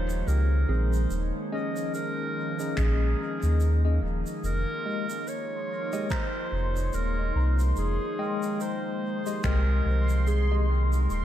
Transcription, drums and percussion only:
0.10 shaker medium
0.28 shaker medium
0.93 shaker medium
1.11 shaker medium
1.76 shaker medium
1.94 shaker medium
2.60 shaker medium
2.77 finger snap medium
2.77 kick loud
2.77 shaker medium
3.43 shaker medium
3.60 shaker medium
4.27 shaker medium
4.44 shaker medium
5.10 shaker medium
5.27 shaker medium
5.93 shaker medium
6.10 finger snap medium
6.10 kick loud
6.10 shaker medium
6.76 shaker medium
6.93 shaker medium
7.59 shaker medium
7.76 shaker medium
8.43 shaker medium
8.61 shaker medium
9.26 shaker medium
9.44 finger snap medium
9.44 kick loud
9.44 shaker medium
10.09 shaker medium
10.27 shaker medium
10.93 shaker medium
11.10 shaker medium

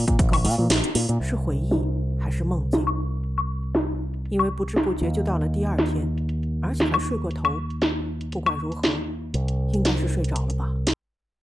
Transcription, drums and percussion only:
0.08 kick medium
0.08 closed hi-hat medium
0.19 kick loud
0.19 closed hi-hat medium
0.33 open hi-hat medium
0.33 high woodblock medium
0.45 open hi-hat loud
0.70 snare loud
0.70 closed hi-hat medium
0.84 closed hi-hat soft
0.95 open hi-hat loud
1.09 closed hi-hat soft
1.60 closed hi-hat soft
1.71 snare loud
1.71 closed hi-hat medium
2.10 closed hi-hat soft
2.22 closed hi-hat medium
2.36 closed hi-hat soft
2.73 snare loud
2.73 closed hi-hat medium
2.87 high woodblock medium
3.24 closed hi-hat medium
3.38 closed hi-hat soft
3.38 high woodblock soft
3.63 closed hi-hat soft
3.74 snare loud
3.74 closed hi-hat medium
4.14 closed hi-hat soft
4.25 closed hi-hat medium
4.39 closed hi-hat soft
4.39 high woodblock medium
4.76 snare loud
4.76 closed hi-hat medium
5.27 closed hi-hat medium
5.41 closed hi-hat soft
5.67 closed hi-hat soft
5.78 snare loud
5.78 closed hi-hat medium
6.18 closed hi-hat soft
6.29 closed hi-hat medium
6.43 closed hi-hat soft
6.80 snare loud
6.80 closed hi-hat medium
6.94 high woodblock medium
7.31 closed hi-hat medium
7.45 closed hi-hat soft
7.45 high woodblock medium
7.70 closed hi-hat soft
7.82 snare loud
7.82 closed hi-hat medium
8.21 closed hi-hat soft
8.32 closed hi-hat medium
8.46 closed hi-hat soft
8.46 high woodblock medium
8.72 closed hi-hat soft
8.83 snare loud
8.83 closed hi-hat medium
9.34 closed hi-hat medium
9.48 closed hi-hat soft
9.74 closed hi-hat soft
9.85 snare medium
9.85 closed hi-hat medium
10.24 closed hi-hat soft
10.36 closed hi-hat medium
10.50 closed hi-hat soft
10.87 snare loud
10.87 closed hi-hat medium

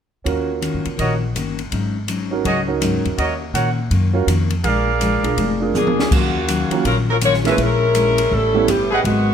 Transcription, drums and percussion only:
0.26 kick soft
0.26 ride soft
0.62 hi-hat pedal soft
0.62 ride medium
0.85 ride soft
0.99 kick soft
0.99 ride medium
1.36 hi-hat pedal soft
1.36 ride medium
1.59 ride soft
1.72 kick soft
1.72 ride soft
2.08 hi-hat pedal medium
2.08 ride medium
2.45 kick soft
2.45 ride soft
2.82 hi-hat pedal medium
2.82 ride medium
3.05 ride soft
3.18 kick soft
3.18 ride soft
3.55 hi-hat pedal soft
3.55 ride medium
3.91 kick soft
3.91 ride soft
4.28 hi-hat pedal soft
4.28 ride medium
4.50 ride soft
4.64 kick soft
4.64 ride medium
5.01 hi-hat pedal medium
5.01 ride medium
5.24 ride soft
5.38 kick soft
5.38 ride medium
5.75 hi-hat pedal medium
5.75 mid tom soft
5.87 mid tom soft
5.99 snare medium
6.11 kick medium
6.11 crash medium
6.48 hi-hat pedal medium
6.48 ride medium
6.71 ride soft
6.85 kick soft
6.85 ride medium
7.21 hi-hat pedal medium
7.21 ride medium
7.34 snare soft
7.45 snare soft
7.45 ride soft
7.58 kick soft
7.58 ride medium
7.95 hi-hat pedal medium
7.95 ride medium
8.18 ride medium
8.32 kick soft
8.68 hi-hat pedal medium
8.68 ride medium
9.05 kick soft
9.05 ride soft

